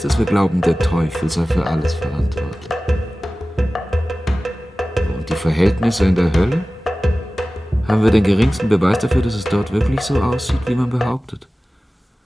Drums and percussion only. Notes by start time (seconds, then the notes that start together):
0.10 bombo low, djembe slap
0.27 cowbell, djembe slap
0.63 bombo rim, cowbell, djembe tone
0.80 bombo rim, bombo low, cowbell, djembe bass
0.97 bombo rim
1.15 cowbell, djembe slap
1.32 djembe slap, djembe tone
1.50 bombo low, cowbell
1.67 bombo rim, djembe slap
1.84 cowbell, djembe bass
2.01 bombo rim, cowbell, djembe bass
2.19 bombo low, djembe bass
2.36 cowbell, djembe bass
2.53 djembe slap
2.71 bombo rim, cowbell, djembe slap
2.88 bombo low, cowbell, djembe bass
3.23 djembe slap
3.41 djembe tone
3.58 bombo low, cowbell
3.75 bombo rim
3.93 bombo rim, cowbell, djembe slap, djembe bass
4.10 cowbell, djembe tone
4.27 bombo low, djembe slap
4.45 cowbell, djembe slap
4.79 bombo rim, cowbell, djembe tone
4.96 bombo low, cowbell, djembe bass
5.31 cowbell, djembe slap
5.48 djembe tone
5.65 bombo low, cowbell
5.83 bombo rim
6.00 bombo rim, cowbell, djembe slap, djembe bass
6.17 cowbell, djembe tone
6.34 bombo low, djembe slap
6.51 cowbell, djembe slap
6.86 bombo rim, cowbell, djembe tone
7.03 bombo low, cowbell, djembe bass
7.38 cowbell, djembe slap
7.56 djembe tone
7.72 bombo low
7.90 bombo rim
8.07 bombo rim, cowbell, djembe slap, djembe bass
8.25 cowbell, djembe tone
8.42 bombo low, djembe slap
8.60 cowbell, djembe slap
8.94 bombo rim, cowbell, djembe tone
9.11 bombo rim, bombo low, cowbell, djembe slap, djembe bass
9.46 bombo rim, cowbell, djembe slap
9.63 bombo rim, djembe slap, djembe tone
9.80 bombo low, cowbell, djembe slap
9.98 bombo rim
10.14 cowbell, djembe bass
10.32 bombo rim, cowbell, djembe slap, djembe tone
10.49 bombo low, djembe slap
10.67 cowbell
11.01 bombo rim, cowbell, djembe slap, djembe tone